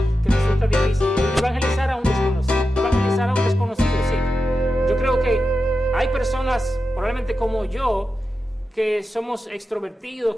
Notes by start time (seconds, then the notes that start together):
Already playing: A1
0.29 G1 D3 F3 A#3 D4 G4
0.73 D3 F3 A#3 D4 G4
1.00 A#3 D4 G4
1.17 D2 D3 F3 A#3 D4 G4
1.61 D3 F3 A#3 D4 G4
2.04 C2 C3 G3 A#3 E4 G4
2.48 C3 G3 A#3 E4 G4
2.76 A#3 E4 G4
2.92 G2 C3 G3 A#3 E4 G4
3.36 C3 G3 A#3 E4 G4
3.78 F1 F3 C4 D#4 A4 C5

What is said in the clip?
que resulta difícil, es evangelizar a un desconocido. Evangelizar a un desconocido, sí. Yo creo que hay personas, probablemente como yo, que somos extrovertidos,